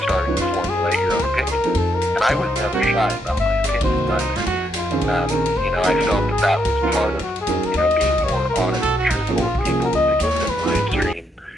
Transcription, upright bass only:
0.09 C#2
0.37 F2
0.64 F#2
1.09 C#3
1.19 C#2
1.75 F2
2.19 muted upright bass stroke
2.29 C2
2.73 C2
2.83 A#1
3.20 C2
3.28 D2
3.37 G1
3.92 C2
4.36 F#2
4.47 F2
5.02 A#1
5.56 F1
5.84 F#1
6.12 G#1
6.38 G#2
6.65 C#2
7.20 F#2
7.47 F2
7.64 muted upright bass stroke
7.74 D#2
8.01 C#2
8.29 C2
8.56 A#1
8.84 B1
9.11 G#1
9.38 A#1
9.65 C2
9.93 C#2
10.20 D#2
10.48 F2
10.75 G#2
11.02 E2

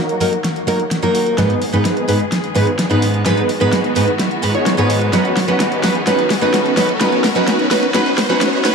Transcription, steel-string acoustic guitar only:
0.20 F#3 A#3 D#4 A#4
0.67 F#3 A#3 D#4 A#4
1.02 F#3 A#3 D#4 A#4
1.37 G#2 G#3 B3 D#4 B4
1.72 G#2 G#3 B3 D#4 B4
2.08 G#2 G#3 B3 D#4 B4
2.55 G#2 G#3 B3 D#4 B4
2.90 G#2 G#3 B3 D#4 B4
3.25 G#2 G#3 B3 D#4 B4
3.60 G#2 G#3 B3 D#4 B4
3.95 G#2 G#3 B3 D#4 B4
4.42 G#2 G#3 B3 D#4 B4
4.77 G#2 G#3 B3 D#4 B4
5.12 F#3 C#4 D#4 B4
5.48 F#3 C#4 D#4 B4
5.83 F#3 C#4 D#4 B4
6.06 F#3 C#4 D#4 B4
6.41 F#3 C#4 D#4 B4
6.76 F#3 C#4 D#4 B4
7.00 F#3 C#4 D#4 B4
7.35 F#3 C#4 D#4 B4
7.70 F#3 C#4 D#4 B4
7.94 F#3 C#4 D#4 B4
8.29 F#3 C#4 D#4 B4
8.64 F#3 C#4 D#4 B4

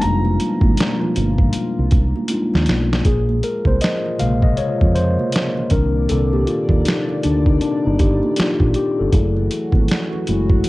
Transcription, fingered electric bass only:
0.03 F1
0.62 G#1
1.17 G1
1.79 C2
2.55 D#2
2.69 B1
3.06 A#1
3.66 C2
4.21 A#1
4.60 muted fingered electric bass stroke
4.82 F2
5.72 C2
6.11 C2
6.70 D#2
7.25 D2
7.63 muted fingered electric bass stroke
7.87 G1
8.39 muted fingered electric bass stroke
8.61 A#1
9.00 G1
9.13 F#1
9.73 G#1
10.28 F#1

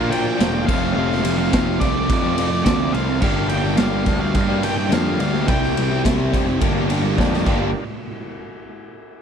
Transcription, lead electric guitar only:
Already playing: F5
0.11 G5
0.67 F5
0.94 F5
1.38 F5
1.80 D5
2.65 D5
2.93 F5
3.22 F5
3.49 G5
3.77 F5
4.20 F5
4.64 G5
4.78 G5
4.94 F5
5.20 F5
5.48 G5

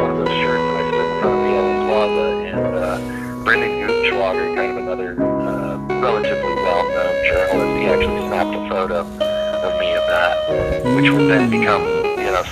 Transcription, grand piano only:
Already playing: E3 B3 F#4 G#4
0.00 C#5
1.21 G#3 D#4 F#4 A#4
1.26 B4
2.53 B2 B3 D#4 A#4
2.57 C5
2.64 C#5
5.18 C#3 G#3 D#4 E4 F#4
5.22 B4
7.52 C#3 G#3 D#4 E4 F#4 B4
7.83 G#3 D#4 F#4 A#4
7.88 B4
10.48 D#3 D#4 F#4
10.53 C5
10.60 C#5

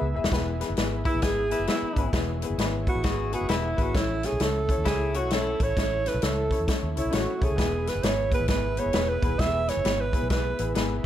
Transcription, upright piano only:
0.15 B3 E4 G#4 B4 E5
0.31 E3 B3 E4 G#4 B4
0.60 B3 E4 G#4 B4
0.76 B3 E4 G#4 B4
1.06 B3 E4 G#4 B4
1.21 B3 E4 G#4 B4
1.51 B3 E4 G#4 B4
1.67 B3 E4 G#4 B4
1.96 B3 E4 G#4 B4
2.12 E3 B3 E4 G#4 B4
2.42 B3 E4 G#4 B4
2.58 B3 E4 G#4 B4
2.87 B3 E4 G#4 B4
3.03 B3 E4 G#4 B4
3.32 B3 E4 G#4 B4
3.48 B3 E4 G#4 B4
3.77 B3 E4 G#4 B4
3.93 A2 C#4 E4 A4 C#5
4.24 C#4 E4 A4 C#5
4.40 C#4 E4 A4 C#5
4.69 C#4 E4 A4 C#5
4.85 C#4 E4 A4 C#5
5.15 C#4 E4 A4 C#5
5.31 C#4 E4 A4 C#5
5.61 C#4 E4 A4 C#5
5.77 A2 C#4 E4 A4 C#5
6.05 C#4 E4 A4 C#5
6.22 C#4 E4 A4 C#5
6.50 C#4 E4 A4 C#5
6.67 C#4 E4 A4 C#5
6.96 C#4 E4 A4 C#5
7.11 C#4 E4 A4 C#5
7.41 C#4 E4 A4 C#5
7.56 E3 B3 E4 G#4 B4
7.86 B3 E4 G#4 B4
8.03 B3 E4 G#4 B4
8.32 B3 E4 G#4 B4
8.49 B3 E4 G#4 B4
8.77 B3 E4 G#4 B4
8.93 B3 E4 G#4 B4
9.22 B3 E4 G#4 B4
9.39 E3 B3 E4 G#4 B4
9.67 B3 E4 G#4 B4
9.84 B3 E4 G#4 B4
10.13 B3 E4 G#4 B4
10.29 B3 E4 G#4 B4
10.59 B3 E4 G#4 B4
10.75 B3 E4 G#4 B4

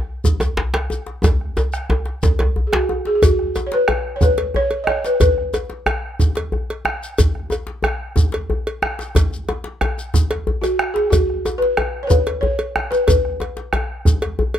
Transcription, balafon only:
2.67 G#4
2.74 F#4
3.07 G#4
3.15 G#4
3.24 F#4
3.67 C#5
3.74 B4
4.16 C#5
4.23 B4
4.56 C#5
4.84 D#5
4.88 C#5
5.06 B4
5.21 B4
10.62 F#4
10.94 G#4
11.10 F#4
11.58 B4
12.03 C#5
12.07 B4
12.41 C#5
12.91 B4
13.07 B4

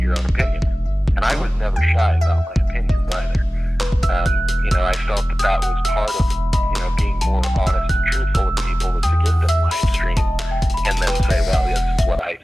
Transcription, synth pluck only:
Already playing: D#5
0.40 E5
1.76 G5
1.99 F#5
2.21 E5
2.90 D#5
3.13 E5
3.80 B4
4.03 E5
5.39 G5
5.63 F#5
5.85 E5
6.53 D#5
7.67 E5
9.03 G5
9.26 F#5
9.49 E5
10.17 D#5
10.40 E5
11.07 B4

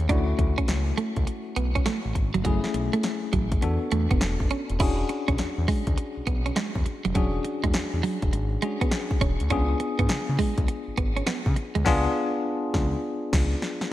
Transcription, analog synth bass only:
0.10 D2
0.39 D2
0.69 C#2
1.17 C#2
1.57 B1
2.06 A1
2.16 G#1
2.35 G1
2.45 F#1
2.75 B1
3.33 A1
3.63 E2
3.92 E2
4.11 F#1
4.22 E1
4.40 F#1
4.70 E1
4.80 E1
5.29 B1
5.39 E2
5.58 E2
5.87 D2
6.17 B1
6.27 B1
6.76 E2
7.06 F1
7.15 E1
7.64 E2
7.75 E2
7.94 E2
8.23 E1
8.34 G#1
9.21 E1
9.41 D2
9.51 C#2
9.99 G#2
10.10 C#3
10.29 C#3
10.58 C#2
10.88 G#1
10.98 G#1
11.46 C#3
11.76 D2
11.86 C#2
12.74 C#2
13.33 C#2

